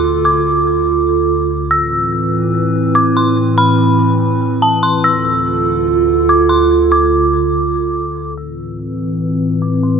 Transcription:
<<
  \new Staff \with { instrumentName = "Synth bell" } { \time 4/4 \key d \dorian \tempo 4 = 144 r8 d'''2.~ d'''8 | e'''2. d'''8 c'''8 | r8 b''2~ b''8 a''8 c'''8 | e'''2. d'''8 c'''8 |
r8 d'''2.~ d'''8 | e'''2. d'''8 c'''8 | }
  \new Staff \with { instrumentName = "Ambient pad" } { \clef bass \time 4/4 \key d \dorian <d, d f' a'>1 | <a, e c' b'>1~ | <a, e c' b'>1 | <d, d f' a'>1~ |
<d, d f' a'>1 | <a, e c' b'>1 | }
>>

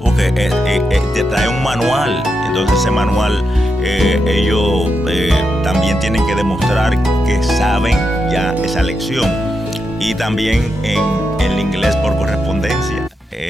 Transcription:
<<
  \new Staff \with { instrumentName = "Mandolin" } { \time 6/8 \key b \mixolydian \tempo 4. = 46 r8 dis''8 e''8 fis''8 gis''8 a''8 | b''4. r4. | dis''8 e''8 b''8 a''8 b''8 gis''8 | fis''4. e''4 r8 |
r8 cis''8 dis''8 e''4 a''8 | }
  \new Staff \with { instrumentName = "Nylon-string guitar" } { \time 6/8 \key b \mixolydian << { r16 dis'16 gis'16 fis'8 fis'16 r16 cis'16 a'16 fis'16 cis'16 fis'16 | <fis dis' fis' b'>16 dis'16 b'16 fis'16 dis'16 fis'16 <gis b e' b'>16 b16 b'16 e'16 b16 e'16 | r16 cis'8 e'16 cis'16 e'16 r16 b16 b'16 e'16 b16 e'16 | r16 cis'16 a'16 e'16 cis'16 e'8 cis'16 a'16 e'16 cis'16 e'16 |
r16 b16 b'16 dis'16 b16 dis'16 r16 cis'8 e'16 cis'16 e'16 | } \\ { b,4. a,4. | b,4. cis4. | cis4. b,4. | a,4. a,4. |
r4. cis4. | } >> }
  \new Staff \with { instrumentName = "Resonator guitar played with a steel bar" } { \time 6/8 \key b \mixolydian r8 b8 cis'8 cis'8 e'8 fis'8 | fis'4. r4. | a8 cis'8 gis'8 fis'8 gis'8 e'8 | cis'4. cis'4 r8 |
r8 a8 b8 cis'4 fis'8 | }
  \new Staff \with { instrumentName = "Steel-string acoustic guitar" } { \time 6/8 \key b \mixolydian fis8 dis'8 gis'8 fis8 cis'8 a'8 | fis8 dis'8 fis'8 e8 cis'8 gis'8 | e8 cis'4 e8 e'8 fis'8 | e8 b16 cis'16 a'8 a8 cis'8 a'8 |
dis8 dis'8 gis'8 e8 cis'4 | }
  \new Staff \with { instrumentName = "Upright bass" } { \clef bass \time 6/8 \key b \mixolydian b,,4. a,,4. | b,,4. cis,4. | cis,4. b,,4. | a,,4. a,,4. |
gis,,4. cis,4. | }
  \new DrumStaff \with { instrumentName = "Drums" } \drummode { \time 6/8 <bd cymr>8 cymr8 <bd cymr>8 <cymr sn>8 cymr8 cymr8 | <bd cymr>8 cymr8 <bd cymr>8 <cymr sn>8 cymr8 cymr8 | <bd cymr>8 cymr8 <bd cymr>8 <cymr sn>8 cymr8 cymr8 | <bd cymr>8 cymr8 <bd cymr>8 <cymr sn>8 cymr8 cymr8 |
<bd cymr>8 cymr8 <bd cymr>8 <cymr sn>8 cymr8 cymr8 | }
>>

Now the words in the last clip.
Porque eh, eh, eh, te trae un manual. Entonces ese manual ellos también tienen que demostrar que saben ya esa lección. Y también en el inglés por correspondencia.